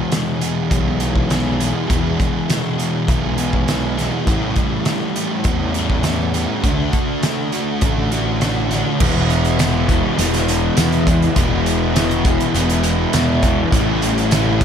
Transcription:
Already playing: E2 B2 E3 G#3 B3 G#4
0.12 E2 B2 E3, snare, closed hi-hat
0.41 E3 G#3 B3 G#4, closed hi-hat
0.70 B1 E3 G#3 B3 G#4, kick, closed hi-hat
0.99 B2 E3 G#3 B3 G#4, closed hi-hat
1.04 E2
1.16 kick
1.30 E2 B2 E3 G#3 B3 G#4, snare, closed hi-hat
1.34 E3
1.59 B2 E3 G#3 B3 G#4, closed hi-hat
1.87 E2 B2 E3 G#3 B3, kick, closed hi-hat
1.91 G#4
2.20 kick, closed hi-hat
2.48 E2 B2 E3, snare, closed hi-hat
2.78 E3 G#3 B3 G#4, closed hi-hat
3.08 B1 E3 G#3 B3 G#4, kick, closed hi-hat
3.37 B2 E3 G#3 B3 G#4, closed hi-hat
3.42 E2
3.53 kick
3.67 E2 B2 E3 G#3 B3 G#4, snare, closed hi-hat
3.97 B2 E3 G#3 B3 G#4, snare, closed hi-hat
4.27 A1 A2 E3 G3 A3 C#4 G4, kick, closed hi-hat
4.56 kick, closed hi-hat
4.85 A2 E3, snare, closed hi-hat
4.90 A3
5.16 G3 C#4 G4, closed hi-hat
5.44 E2 E3 G3 C#4 G4, kick, closed hi-hat
5.74 A2 E3 G3 A3 C#4 G4, closed hi-hat
5.90 kick
6.03 A2 E3 G3 C#4 G4, snare, closed hi-hat
6.08 A3
6.34 E3 G3 A3 C#4 G4, closed hi-hat
6.63 D2 D3 A3 D4 F#4, kick, closed hi-hat
6.67 A3 D4
6.93 kick, closed hi-hat
7.23 D3 A3, snare, closed hi-hat
7.27 D4
7.52 A3 D4 F#4, closed hi-hat
7.81 A1 D3 A3 D4 F#4, kick, closed hi-hat
8.12 A3 D4 F#4, closed hi-hat
8.16 D3
8.41 D3 A3 D4 F#4, snare, closed hi-hat
8.71 A3 D4 F#4, snare, closed hi-hat
9.00 E1 E2 B2 E3 G#3 B3 E4, kick, crash
9.30 closed hi-hat, tambourine
9.45 closed hi-hat
9.58 E2 B2 E3 G#3 B3 E4, snare, closed hi-hat, tambourine
9.87 B2 E3 G#3 B3 E4, kick, closed hi-hat, tambourine
10.18 E1 E2 B2 E3 G#3 B3 E4, closed hi-hat, tambourine
10.34 snare, closed hi-hat
10.48 closed hi-hat, tambourine
10.77 E2 B2 E3 G#3 B3 E4, snare, closed hi-hat, tambourine
10.92 closed hi-hat
11.06 E3 G#3 B3 E4, kick, closed hi-hat, tambourine
11.10 B2
11.22 closed hi-hat
11.36 E1 E2 B2 E3 G#3 B3 E4, kick, closed hi-hat
11.66 closed hi-hat, tambourine
11.94 E2 B2 E3 G#3 B3 E4, snare, closed hi-hat, tambourine
11.99 E3
12.11 closed hi-hat
12.25 B2 E3 G#3 B3 E4, kick, closed hi-hat, tambourine
12.40 closed hi-hat
12.54 E1 E2 B2 E3 G#3 B3 E4, closed hi-hat, tambourine
12.58 E3
12.70 closed hi-hat
12.83 closed hi-hat, tambourine
13.13 E2 B2 E3 G#3 B3 E4, snare, closed hi-hat, tambourine
13.42 B2 E3 G#3 B3 E4, kick, closed hi-hat, tambourine
13.72 A1 A2 E3 G3 C#4 E4, kick, closed hi-hat
13.76 A3
14.02 closed hi-hat, tambourine
14.18 closed hi-hat
14.30 A2 E3 G3 C#4 E4, snare, closed hi-hat, tambourine
14.35 A3
14.60 A2 E3 A3, kick, closed hi-hat, tambourine

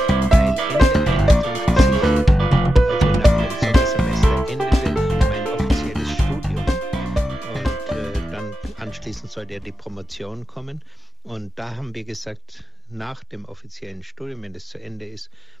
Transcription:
Already playing: C5
0.08 C2 E4 B4 D5, closed hi-hat
0.22 muted clean electric guitar stroke, closed hi-hat
0.31 C2 E5, kick, closed hi-hat
0.46 muted clean electric guitar stroke, closed hi-hat
0.56 E4 B4 D5, closed hi-hat
0.70 muted clean electric guitar stroke, closed hi-hat
0.75 D5
0.80 C5, kick, snare
0.94 D2, muted clean electric guitar stroke, closed hi-hat
1.06 F1 E4 B4 D5, closed hi-hat
1.19 G1, muted clean electric guitar stroke, closed hi-hat
1.28 A#1 D5, muted clean electric guitar stroke, kick, closed hi-hat
1.43 F4 A4 D5, closed hi-hat
1.55 F4 A4 D5, closed hi-hat
1.67 A#1, muted clean electric guitar stroke, closed hi-hat
1.76 C2 C5, muted clean electric guitar stroke, kick, snare
1.92 F4 A4 D5, snare, closed hi-hat
2.02 D2 F4 A4 B4 D5, open hi-hat
2.16 muted clean electric guitar stroke, closed hi-hat
2.28 G1, muted clean electric guitar stroke, kick, high tom
2.40 F4 B4 D5
2.51 F1 F4 B4 D5, mid tom
2.65 muted clean electric guitar stroke, mid tom
2.76 B4, muted clean electric guitar stroke, kick, mid tom
2.89 F4 B4 D5
3.01 G1 F4 B4 D5, floor tom
3.14 muted clean electric guitar stroke, floor tom
3.24 A1 D5, muted clean electric guitar stroke, kick, closed hi-hat
3.38 E4 G4 C5, closed hi-hat
3.50 E4 G4 C5, closed hi-hat
3.62 A2, muted clean electric guitar stroke, closed hi-hat
3.74 E4 G4 C5, kick, snare
3.87 muted clean electric guitar stroke, snare, closed hi-hat
3.98 A1, muted clean electric guitar stroke, open hi-hat
4.11 E4 G4 C5, closed hi-hat
4.22 C2 E4 G4 A4 C5, kick, closed hi-hat
4.37 muted clean electric guitar stroke, closed hi-hat
4.47 muted clean electric guitar stroke, closed hi-hat
4.60 E4 G4 C5, closed hi-hat
4.71 E4 G4 C5, kick, snare
4.85 D2, muted clean electric guitar stroke, closed hi-hat
4.96 G1 A4, muted clean electric guitar stroke, closed hi-hat
5.09 F1 D4 F4 C5, closed hi-hat
5.21 G1 C5, muted clean electric guitar stroke, kick, closed hi-hat
5.33 D4 F4 C5, closed hi-hat
5.45 D4 F4 A4 C5, closed hi-hat
5.58 C2, muted clean electric guitar stroke, closed hi-hat
5.70 D2 D4 F4 C5, kick, snare
5.82 muted clean electric guitar stroke, snare, closed hi-hat
5.94 D2, muted clean electric guitar stroke, open hi-hat
6.07 D4 F4 C5, closed hi-hat
6.18 G1 D4 F4 C5, kick, closed hi-hat
6.31 muted clean electric guitar stroke, closed hi-hat
6.43 G1, muted clean electric guitar stroke, closed hi-hat
6.56 D4 F4 C5, closed hi-hat
6.67 C5, muted clean electric guitar stroke, kick, snare
6.81 D4 F4 C5, closed hi-hat
6.93 B1 D4 F4 C5, closed hi-hat
7.06 muted clean electric guitar stroke, closed hi-hat
7.16 C2 D5, muted clean electric guitar stroke, kick, closed hi-hat
7.29 E4 B4 D5, closed hi-hat
7.41 E4 B4 D5, closed hi-hat
7.54 C3, muted clean electric guitar stroke, closed hi-hat
7.65 E4 B4 C5 D5, kick, snare
7.78 muted clean electric guitar stroke, snare, closed hi-hat
7.89 D2 D5, muted clean electric guitar stroke, open hi-hat
8.04 E4 B4 D5, closed hi-hat
8.14 E2 E4 B4 D5, kick, closed hi-hat
8.27 muted clean electric guitar stroke, closed hi-hat
8.38 C5, muted clean electric guitar stroke, closed hi-hat
8.52 E4 B4 D5, closed hi-hat
8.63 muted clean electric guitar stroke, kick, snare
8.75 G2 E4 B4 D5, closed hi-hat
8.87 F1 E4 B4 D5, closed hi-hat
9.00 G1, muted clean electric guitar stroke, closed hi-hat
9.12 A#1, muted clean electric guitar stroke, kick, closed hi-hat
9.24 F4 A4 D5, closed hi-hat
9.36 F4 A4 D5, closed hi-hat
9.48 A#1, muted clean electric guitar stroke, closed hi-hat
9.61 C2 F4 A4 D5, kick, snare
9.75 muted clean electric guitar stroke, closed hi-hat
9.86 D2, muted clean electric guitar stroke, open hi-hat
9.99 F4 A4 D5, closed hi-hat
10.10 D2 F4 A4 D5, kick, snare
10.24 muted clean electric guitar stroke, snare
10.36 A1, muted clean electric guitar stroke, snare
10.48 F4 A4 D5, snare
10.60 muted clean electric guitar stroke, kick, snare
10.72 F4 A4 D5, snare
10.85 A1 F4 A4 D5, snare
10.97 muted clean electric guitar stroke, snare

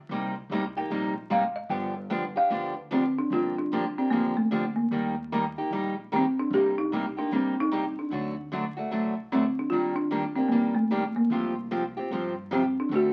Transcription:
0.09 C2 C3 G3 A#3 D#4 G4
0.49 C2 C3 G3 A#3 D#4 G4
0.77 A#3 D#4 G4 G5
0.90 A#1 C3 G3 A#3 D#4 G4
1.30 G#1 C3 G3 A#3 D#4 G4 F5
1.56 D#5
1.69 G1 D3 F3 B3 D4 G4 G5
2.10 D3 F3 B3 D4 G4
2.36 B3 D4 G4 F5
2.50 D2 D3 F3 B3 D4 G4
2.91 D3 F3 B3 C4 D4 G4
3.19 D4
3.30 G1 D3 F3 A#3 D4 F4 G4
3.58 D4
3.72 D3 F3 A#3 D4 G4
3.98 A#3 C4 D4 G4
4.10 C2 D3 F3 A#3 D4 G4
4.37 A3
4.51 D2 D3 F3 A#3 D4 G4
4.76 A#3
4.91 D#2 D#3 G3 A#3 D#4 G4
5.32 D#3 G3 A#3 D#4 G4
5.58 A#3 D#4 G4
5.70 A#1 D#3 G3 A#3 D#4 G4
6.12 D#3 G3 A#3 D#4 G4
6.16 C4
6.39 D4
6.50 C2 C3 G3 A#3 D#4 G4
6.78 D#4
6.92 C3 G3 A#3 D#4 G4
7.17 A#3 D4 D#4 G4
7.32 G1 C3 G3 A#3 C4 D#4 G4
7.60 D#4
7.71 C3 G3 A#3 D#4 G4
7.99 D4
8.10 D2 D3 F#3 A3 D4 F#4
8.52 D3 F#3 A3 D4 F#4
8.77 A3 D4 F#4
8.91 C2 D3 F#3 A3 D4 F#4
9.32 D2 D3 F#3 A3 C4 D4 F#4
9.59 D4
9.70 D#2 D#3 G3 A#3 D4 F4 G4
9.96 D4
10.11 D#3 G3 A#3 D4 G4
10.36 A#3 C4 D4 G4
10.49 A#1 D#3 G3 A#3 D4
10.53 G4
10.75 A3
10.91 D#3 G3 A#3 D4 G4
11.16 A#3
11.30 C2 C3 F3 C4 F4 G4
11.71 C3 F3 C4 F4 G4
11.97 C4 F4 G4
12.10 G2 C3 F3 C4 F4 G4
12.51 C3 F3 C4 F4 G4
12.80 D4
12.89 D2 D3 A3 C4 F#4 A4
12.95 F#4

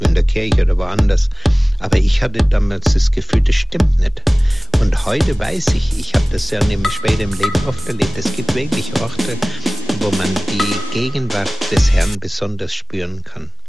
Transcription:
0.05 kick
0.41 shaker
0.52 kick
0.88 shaker
0.99 kick
1.35 shaker
1.46 kick
1.58 shaker
1.82 shaker
1.93 kick
2.05 shaker
2.29 shaker
2.39 kick
2.52 shaker
2.75 shaker
2.86 kick
3.22 shaker
3.33 kick
3.46 shaker
3.69 shaker
3.80 kick
3.93 shaker
4.16 shaker
4.27 kick, snare, closed hi-hat
4.39 closed hi-hat
4.50 open hi-hat
4.62 closed hi-hat
4.74 kick, snare, closed hi-hat
4.97 open hi-hat
5.09 closed hi-hat
5.21 kick, snare, closed hi-hat
5.32 closed hi-hat
5.44 open hi-hat
5.56 closed hi-hat
5.67 kick, snare, closed hi-hat
5.91 open hi-hat
6.03 closed hi-hat
6.14 kick, snare, closed hi-hat
6.26 closed hi-hat
6.38 open hi-hat
6.50 closed hi-hat
6.61 kick, snare, closed hi-hat
6.85 open hi-hat, high woodblock
6.96 closed hi-hat
7.08 kick, snare, closed hi-hat
7.20 closed hi-hat
7.31 open hi-hat
7.43 closed hi-hat, high woodblock
7.55 kick, snare, closed hi-hat
7.78 open hi-hat
7.90 closed hi-hat
8.02 kick, snare, closed hi-hat
8.14 closed hi-hat
8.25 snare, open hi-hat
8.37 closed hi-hat
8.49 kick, snare, closed hi-hat
8.72 snare, open hi-hat
8.84 closed hi-hat
8.96 kick, snare, closed hi-hat
9.07 closed hi-hat
9.19 snare, open hi-hat
9.31 closed hi-hat
9.42 kick, snare, closed hi-hat
9.66 snare, open hi-hat
9.78 closed hi-hat
9.89 kick, snare, closed hi-hat
10.01 snare, closed hi-hat
10.13 snare, open hi-hat
10.24 snare, closed hi-hat
10.36 kick, snare, closed hi-hat
10.48 snare
10.60 snare, open hi-hat, high woodblock
10.71 snare, closed hi-hat
11.30 snare
11.46 snare
11.61 snare
11.77 kick, closed hi-hat, crash, shaker
12.00 open hi-hat, shaker

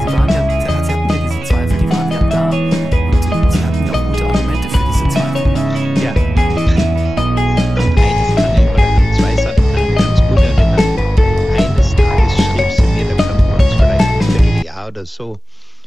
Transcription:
Already playing: C#3 E3 E4
0.07 C#3 C#4 D#5, closed hi-hat
0.18 C#2, kick
0.28 E4 E5, snare, closed hi-hat
0.49 G#4, closed hi-hat
0.69 E2 C#3 D#5, closed hi-hat
0.89 G#4, closed hi-hat
1.09 G#4 D#5, snare, closed hi-hat
1.31 E4 C#5, closed hi-hat
1.42 F#4
1.50 E2 B4, kick, closed hi-hat
1.70 E2 G#3, kick, closed hi-hat
1.81 E3, kick
1.91 B3 F#5, snare, closed hi-hat
2.11 D#4 D#5, closed hi-hat
2.21 E3, kick
2.31 E2 E3 E5, closed hi-hat
2.51 G#4 C#5, closed hi-hat
2.71 D#4, snare, closed hi-hat
2.92 E2 G#4 B4, kick, closed hi-hat
3.12 E2 G#4, kick, closed hi-hat
3.25 snare
3.31 E3 G#3 D#5, closed hi-hat
3.43 E2, kick
3.53 B3 E5, snare, closed hi-hat
3.72 D#4, closed hi-hat
3.85 snare
3.93 B1 E2 D#5, closed hi-hat
4.14 G#4, closed hi-hat
4.33 D#4 D#5, snare, closed hi-hat
4.53 G#4 B4, closed hi-hat
4.72 C#3 B4, kick
4.76 C#2, closed hi-hat
4.94 C#2 E3, kick, closed hi-hat
5.05 C#3, kick
5.15 B3 E5, snare, closed hi-hat
5.26 snare
5.35 D#4 C#5, closed hi-hat
5.45 C#3, kick
5.55 G#2 C#3 E5, closed hi-hat
5.75 E4 C#5, closed hi-hat
5.85 F#4
5.96 D#4, snare, closed hi-hat
6.16 D#2 E4 B4, kick, closed hi-hat
6.35 E2 E3 B3 C#4 G#4, kick, closed hi-hat
6.49 snare
6.56 E3 D#5, closed hi-hat
6.67 E2, kick
6.76 B3 E5, snare, closed hi-hat
6.96 B3, closed hi-hat
7.05 C#4
7.16 B1 B2 D#5, closed hi-hat
7.37 G#4, closed hi-hat
7.57 C#4 D#5, snare, closed hi-hat
7.77 B4, snare
7.87 floor tom
7.97 A1 G#4, kick, crash
8.18 crash
8.27 A1, snare
8.37 E5, snare, crash
8.47 A1
8.57 C#5, kick, crash
8.67 G#1
8.78 G#4, kick, crash
8.87 A1
8.98 A4, kick, crash
9.18 snare, crash
9.30 snare
9.38 C#5, crash
9.57 C#2 A4, kick, crash
9.77 G#4, crash
9.88 A1
9.97 D#5, snare, crash
10.09 A1
10.18 kick, crash
10.29 A1
10.37 E2 C#5, kick, crash
10.48 C#2
10.58 A1 E5, kick, crash
10.78 A4, snare, crash
10.98 G#1 B4, crash
11.17 F#1 A4, kick, crash
11.37 crash
11.48 F#1
11.58 E5, snare, crash
11.69 F#1
11.78 C#5, kick, crash
11.90 E1
11.97 G#4, kick, crash
12.10 F#1
12.18 A4, kick, crash
12.38 snare, crash
12.58 C#5, crash
12.78 A1 A4, kick, crash
12.99 G#4, crash
13.10 F#1
13.18 D#5, snare, crash
13.31 F#1
13.39 kick, crash
13.50 F#1
13.59 C#2 C#5, kick, crash
13.71 A1
13.78 C#2 E5, kick, crash
13.99 B1 A4, snare, crash
14.20 A1 B4, snare
14.29 snare
14.38 A1 G#4, kick, crash
14.58 crash

